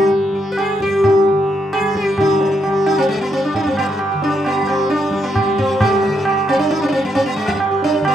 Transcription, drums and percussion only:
0, 0, Header, 1, 2, 480
1, 0, Start_track
1, 0, Tempo, 457666
1, 360, Time_signature, 4, 2, 24, 8
1, 4197, Tempo, 449775
1, 8621, End_track
2, 0, Start_track
2, 0, Title_t, "Tabla"
2, 602, Note_on_c, 9, 60, 66
2, 707, Note_off_c, 9, 60, 0
2, 843, Note_on_c, 9, 37, 74
2, 948, Note_off_c, 9, 37, 0
2, 1090, Note_on_c, 9, 60, 96
2, 1090, Note_on_c, 9, 64, 74
2, 1195, Note_off_c, 9, 60, 0
2, 1195, Note_off_c, 9, 64, 0
2, 1814, Note_on_c, 9, 60, 73
2, 1919, Note_off_c, 9, 60, 0
2, 2048, Note_on_c, 9, 37, 68
2, 2153, Note_off_c, 9, 37, 0
2, 2283, Note_on_c, 9, 60, 98
2, 2283, Note_on_c, 9, 64, 92
2, 2388, Note_off_c, 9, 60, 0
2, 2388, Note_off_c, 9, 64, 0
2, 2526, Note_on_c, 9, 62, 87
2, 2631, Note_off_c, 9, 62, 0
2, 2765, Note_on_c, 9, 60, 80
2, 2870, Note_off_c, 9, 60, 0
2, 3004, Note_on_c, 9, 60, 68
2, 3109, Note_off_c, 9, 60, 0
2, 3245, Note_on_c, 9, 62, 81
2, 3350, Note_off_c, 9, 62, 0
2, 3479, Note_on_c, 9, 62, 65
2, 3584, Note_off_c, 9, 62, 0
2, 3717, Note_on_c, 9, 63, 86
2, 3717, Note_on_c, 9, 64, 75
2, 3822, Note_off_c, 9, 63, 0
2, 3822, Note_off_c, 9, 64, 0
2, 3956, Note_on_c, 9, 60, 68
2, 4060, Note_off_c, 9, 60, 0
2, 4186, Note_on_c, 9, 60, 79
2, 4293, Note_off_c, 9, 60, 0
2, 4434, Note_on_c, 9, 62, 69
2, 4541, Note_off_c, 9, 62, 0
2, 4671, Note_on_c, 9, 60, 93
2, 4777, Note_off_c, 9, 60, 0
2, 4914, Note_on_c, 9, 60, 68
2, 5021, Note_off_c, 9, 60, 0
2, 5152, Note_on_c, 9, 62, 75
2, 5258, Note_off_c, 9, 62, 0
2, 5401, Note_on_c, 9, 62, 56
2, 5508, Note_off_c, 9, 62, 0
2, 5642, Note_on_c, 9, 60, 76
2, 5642, Note_on_c, 9, 64, 73
2, 5748, Note_off_c, 9, 60, 0
2, 5748, Note_off_c, 9, 64, 0
2, 5887, Note_on_c, 9, 64, 57
2, 5994, Note_off_c, 9, 64, 0
2, 6122, Note_on_c, 9, 60, 101
2, 6122, Note_on_c, 9, 64, 104
2, 6229, Note_off_c, 9, 60, 0
2, 6229, Note_off_c, 9, 64, 0
2, 6360, Note_on_c, 9, 62, 92
2, 6467, Note_off_c, 9, 62, 0
2, 6599, Note_on_c, 9, 60, 95
2, 6705, Note_off_c, 9, 60, 0
2, 6841, Note_on_c, 9, 60, 74
2, 6948, Note_off_c, 9, 60, 0
2, 7084, Note_on_c, 9, 62, 85
2, 7190, Note_off_c, 9, 62, 0
2, 7324, Note_on_c, 9, 62, 62
2, 7431, Note_off_c, 9, 62, 0
2, 7563, Note_on_c, 9, 63, 78
2, 7563, Note_on_c, 9, 64, 68
2, 7670, Note_off_c, 9, 63, 0
2, 7670, Note_off_c, 9, 64, 0
2, 7799, Note_on_c, 9, 60, 62
2, 7905, Note_off_c, 9, 60, 0
2, 7913, Note_on_c, 9, 37, 63
2, 8020, Note_off_c, 9, 37, 0
2, 8039, Note_on_c, 9, 60, 79
2, 8146, Note_off_c, 9, 60, 0
2, 8276, Note_on_c, 9, 62, 66
2, 8383, Note_off_c, 9, 62, 0
2, 8516, Note_on_c, 9, 60, 98
2, 8621, Note_off_c, 9, 60, 0
2, 8621, End_track
0, 0, End_of_file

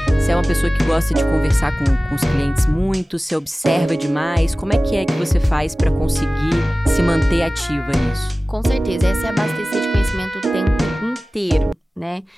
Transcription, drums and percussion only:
0, 0, Header, 1, 2, 480
1, 0, Start_track
1, 0, Key_signature, 6, "major"
1, 0, Tempo, 714286
1, 56, Time_signature, 4, 2, 24, 8
1, 7881, End_track
2, 0, Start_track
2, 0, Title_t, "Drums"
2, 54, Note_on_c, 9, 42, 94
2, 57, Note_on_c, 9, 36, 124
2, 121, Note_off_c, 9, 42, 0
2, 124, Note_off_c, 9, 36, 0
2, 295, Note_on_c, 9, 42, 78
2, 362, Note_off_c, 9, 42, 0
2, 538, Note_on_c, 9, 38, 112
2, 538, Note_on_c, 9, 42, 91
2, 605, Note_off_c, 9, 38, 0
2, 605, Note_off_c, 9, 42, 0
2, 779, Note_on_c, 9, 42, 70
2, 846, Note_off_c, 9, 42, 0
2, 1011, Note_on_c, 9, 36, 93
2, 1012, Note_on_c, 9, 42, 83
2, 1078, Note_off_c, 9, 36, 0
2, 1079, Note_off_c, 9, 42, 0
2, 1248, Note_on_c, 9, 42, 71
2, 1257, Note_on_c, 9, 36, 96
2, 1316, Note_off_c, 9, 42, 0
2, 1324, Note_off_c, 9, 36, 0
2, 1494, Note_on_c, 9, 42, 94
2, 1495, Note_on_c, 9, 38, 123
2, 1561, Note_off_c, 9, 42, 0
2, 1562, Note_off_c, 9, 38, 0
2, 1735, Note_on_c, 9, 36, 90
2, 1740, Note_on_c, 9, 42, 73
2, 1802, Note_off_c, 9, 36, 0
2, 1807, Note_off_c, 9, 42, 0
2, 1975, Note_on_c, 9, 42, 101
2, 2043, Note_off_c, 9, 42, 0
2, 2216, Note_on_c, 9, 42, 82
2, 2283, Note_off_c, 9, 42, 0
2, 2459, Note_on_c, 9, 38, 118
2, 2459, Note_on_c, 9, 42, 95
2, 2526, Note_off_c, 9, 38, 0
2, 2526, Note_off_c, 9, 42, 0
2, 2611, Note_on_c, 9, 42, 55
2, 2678, Note_off_c, 9, 42, 0
2, 2701, Note_on_c, 9, 42, 79
2, 2769, Note_off_c, 9, 42, 0
2, 2934, Note_on_c, 9, 36, 104
2, 2936, Note_on_c, 9, 42, 85
2, 3001, Note_off_c, 9, 36, 0
2, 3003, Note_off_c, 9, 42, 0
2, 3173, Note_on_c, 9, 42, 66
2, 3179, Note_on_c, 9, 36, 99
2, 3240, Note_off_c, 9, 42, 0
2, 3246, Note_off_c, 9, 36, 0
2, 3416, Note_on_c, 9, 42, 100
2, 3417, Note_on_c, 9, 38, 126
2, 3483, Note_off_c, 9, 42, 0
2, 3484, Note_off_c, 9, 38, 0
2, 3570, Note_on_c, 9, 36, 94
2, 3637, Note_off_c, 9, 36, 0
2, 3655, Note_on_c, 9, 36, 88
2, 3660, Note_on_c, 9, 42, 74
2, 3723, Note_off_c, 9, 36, 0
2, 3727, Note_off_c, 9, 42, 0
2, 3895, Note_on_c, 9, 42, 105
2, 3898, Note_on_c, 9, 36, 112
2, 3962, Note_off_c, 9, 42, 0
2, 3965, Note_off_c, 9, 36, 0
2, 4136, Note_on_c, 9, 42, 80
2, 4204, Note_off_c, 9, 42, 0
2, 4379, Note_on_c, 9, 38, 102
2, 4380, Note_on_c, 9, 42, 86
2, 4447, Note_off_c, 9, 38, 0
2, 4447, Note_off_c, 9, 42, 0
2, 4613, Note_on_c, 9, 36, 84
2, 4618, Note_on_c, 9, 42, 74
2, 4680, Note_off_c, 9, 36, 0
2, 4686, Note_off_c, 9, 42, 0
2, 4851, Note_on_c, 9, 36, 88
2, 4853, Note_on_c, 9, 42, 77
2, 4918, Note_off_c, 9, 36, 0
2, 4920, Note_off_c, 9, 42, 0
2, 5088, Note_on_c, 9, 42, 67
2, 5155, Note_off_c, 9, 42, 0
2, 5332, Note_on_c, 9, 42, 106
2, 5333, Note_on_c, 9, 38, 116
2, 5399, Note_off_c, 9, 42, 0
2, 5400, Note_off_c, 9, 38, 0
2, 5577, Note_on_c, 9, 42, 71
2, 5644, Note_off_c, 9, 42, 0
2, 5812, Note_on_c, 9, 42, 100
2, 5816, Note_on_c, 9, 36, 112
2, 5879, Note_off_c, 9, 42, 0
2, 5883, Note_off_c, 9, 36, 0
2, 6054, Note_on_c, 9, 42, 74
2, 6056, Note_on_c, 9, 36, 93
2, 6121, Note_off_c, 9, 42, 0
2, 6123, Note_off_c, 9, 36, 0
2, 6297, Note_on_c, 9, 38, 114
2, 6297, Note_on_c, 9, 42, 86
2, 6364, Note_off_c, 9, 38, 0
2, 6364, Note_off_c, 9, 42, 0
2, 6538, Note_on_c, 9, 42, 76
2, 6605, Note_off_c, 9, 42, 0
2, 6683, Note_on_c, 9, 36, 93
2, 6750, Note_off_c, 9, 36, 0
2, 6772, Note_on_c, 9, 42, 82
2, 6839, Note_off_c, 9, 42, 0
2, 7008, Note_on_c, 9, 42, 66
2, 7076, Note_off_c, 9, 42, 0
2, 7170, Note_on_c, 9, 36, 77
2, 7237, Note_off_c, 9, 36, 0
2, 7253, Note_on_c, 9, 42, 105
2, 7254, Note_on_c, 9, 38, 114
2, 7320, Note_off_c, 9, 42, 0
2, 7321, Note_off_c, 9, 38, 0
2, 7499, Note_on_c, 9, 42, 66
2, 7566, Note_off_c, 9, 42, 0
2, 7733, Note_on_c, 9, 42, 101
2, 7737, Note_on_c, 9, 36, 127
2, 7801, Note_off_c, 9, 42, 0
2, 7804, Note_off_c, 9, 36, 0
2, 7881, End_track
0, 0, End_of_file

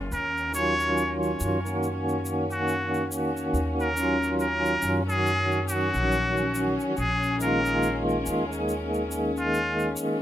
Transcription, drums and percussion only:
0, 0, Header, 1, 2, 480
1, 0, Start_track
1, 0, Key_signature, -6, "minor"
1, 0, Tempo, 857143
1, 63, Time_signature, 4, 2, 24, 8
1, 5720, End_track
2, 0, Start_track
2, 0, Title_t, "Drums"
2, 67, Note_on_c, 9, 82, 52
2, 123, Note_off_c, 9, 82, 0
2, 209, Note_on_c, 9, 82, 26
2, 265, Note_off_c, 9, 82, 0
2, 302, Note_on_c, 9, 82, 98
2, 358, Note_off_c, 9, 82, 0
2, 446, Note_on_c, 9, 82, 34
2, 502, Note_off_c, 9, 82, 0
2, 546, Note_on_c, 9, 82, 52
2, 602, Note_off_c, 9, 82, 0
2, 688, Note_on_c, 9, 82, 27
2, 744, Note_off_c, 9, 82, 0
2, 785, Note_on_c, 9, 82, 93
2, 841, Note_off_c, 9, 82, 0
2, 930, Note_on_c, 9, 82, 38
2, 986, Note_off_c, 9, 82, 0
2, 1025, Note_on_c, 9, 82, 47
2, 1081, Note_off_c, 9, 82, 0
2, 1169, Note_on_c, 9, 82, 26
2, 1225, Note_off_c, 9, 82, 0
2, 1262, Note_on_c, 9, 82, 82
2, 1318, Note_off_c, 9, 82, 0
2, 1404, Note_on_c, 9, 82, 37
2, 1460, Note_off_c, 9, 82, 0
2, 1501, Note_on_c, 9, 82, 47
2, 1557, Note_off_c, 9, 82, 0
2, 1647, Note_on_c, 9, 82, 29
2, 1703, Note_off_c, 9, 82, 0
2, 1745, Note_on_c, 9, 82, 101
2, 1801, Note_off_c, 9, 82, 0
2, 1887, Note_on_c, 9, 82, 47
2, 1943, Note_off_c, 9, 82, 0
2, 1985, Note_on_c, 9, 82, 46
2, 2041, Note_off_c, 9, 82, 0
2, 2127, Note_on_c, 9, 82, 22
2, 2183, Note_off_c, 9, 82, 0
2, 2222, Note_on_c, 9, 82, 94
2, 2278, Note_off_c, 9, 82, 0
2, 2369, Note_on_c, 9, 82, 35
2, 2425, Note_off_c, 9, 82, 0
2, 2461, Note_on_c, 9, 82, 52
2, 2517, Note_off_c, 9, 82, 0
2, 2607, Note_on_c, 9, 82, 28
2, 2663, Note_off_c, 9, 82, 0
2, 2700, Note_on_c, 9, 82, 89
2, 2756, Note_off_c, 9, 82, 0
2, 2851, Note_on_c, 9, 82, 36
2, 2907, Note_off_c, 9, 82, 0
2, 2949, Note_on_c, 9, 82, 42
2, 3005, Note_off_c, 9, 82, 0
2, 3090, Note_on_c, 9, 82, 25
2, 3146, Note_off_c, 9, 82, 0
2, 3183, Note_on_c, 9, 82, 96
2, 3239, Note_off_c, 9, 82, 0
2, 3327, Note_on_c, 9, 82, 33
2, 3383, Note_off_c, 9, 82, 0
2, 3427, Note_on_c, 9, 82, 48
2, 3483, Note_off_c, 9, 82, 0
2, 3567, Note_on_c, 9, 82, 27
2, 3623, Note_off_c, 9, 82, 0
2, 3665, Note_on_c, 9, 82, 84
2, 3721, Note_off_c, 9, 82, 0
2, 3808, Note_on_c, 9, 82, 36
2, 3864, Note_off_c, 9, 82, 0
2, 3902, Note_on_c, 9, 82, 41
2, 3958, Note_off_c, 9, 82, 0
2, 4050, Note_on_c, 9, 82, 24
2, 4106, Note_off_c, 9, 82, 0
2, 4147, Note_on_c, 9, 82, 86
2, 4203, Note_off_c, 9, 82, 0
2, 4287, Note_on_c, 9, 82, 40
2, 4343, Note_off_c, 9, 82, 0
2, 4384, Note_on_c, 9, 82, 49
2, 4440, Note_off_c, 9, 82, 0
2, 4531, Note_on_c, 9, 82, 24
2, 4587, Note_off_c, 9, 82, 0
2, 4626, Note_on_c, 9, 82, 90
2, 4682, Note_off_c, 9, 82, 0
2, 4773, Note_on_c, 9, 82, 36
2, 4829, Note_off_c, 9, 82, 0
2, 4865, Note_on_c, 9, 82, 47
2, 4921, Note_off_c, 9, 82, 0
2, 5006, Note_on_c, 9, 82, 25
2, 5062, Note_off_c, 9, 82, 0
2, 5103, Note_on_c, 9, 82, 81
2, 5159, Note_off_c, 9, 82, 0
2, 5246, Note_on_c, 9, 82, 34
2, 5302, Note_off_c, 9, 82, 0
2, 5343, Note_on_c, 9, 82, 45
2, 5399, Note_off_c, 9, 82, 0
2, 5485, Note_on_c, 9, 82, 27
2, 5541, Note_off_c, 9, 82, 0
2, 5580, Note_on_c, 9, 82, 96
2, 5636, Note_off_c, 9, 82, 0
2, 5720, End_track
0, 0, End_of_file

